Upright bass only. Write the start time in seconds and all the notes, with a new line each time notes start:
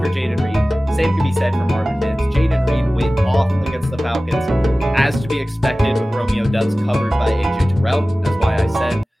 Already playing: F#2
0.55 C#2
1.03 F#2
1.86 C#2
2.19 C#2
2.35 B1
3.18 F#2
3.66 E2
4.48 B1
4.81 B1
4.97 A1
5.79 A2
6.28 G#2
7.10 C#2
7.43 F2
7.59 F#2
8.42 D#2
8.91 G#1